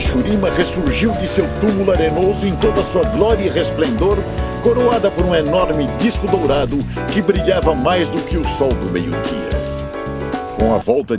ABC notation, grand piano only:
X:1
M:4/4
L:1/16
Q:"Swing 16ths" 1/4=111
K:Amix
V:1 name="Grand piano"
[D^E^GBc]2 z [DEGBc]4- [DEGBc] z [DEGBd]2 [DEGBd]2 z [D=EFAc]2- | [DEFAc]2 z [DEFAc]4 z [DEFAc]2 [DEFAc]3 z [DEFAc]2 | [DEFAc]2 z [DEFAc]4- [DEFAc] z [DEFAd]2 [DEFAc]2 z [DEFAd]2 | z3 [DEFGB]4 z [DEFGB]2 [DEGAB]3 z [DEFGB]2 |
[CEGAB]2 z [CEGAc]4- [CEGAc] z [CEGAc]2 [CEGAB]2 z [DEG^Ac]2 |]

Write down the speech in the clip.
Shurima ressurgiu de seu túmulo arenoso em toda sua glória e resplendor, coroada por um enorme disco dourado que brilhava mais do que o sol do meio-dia. Com a volta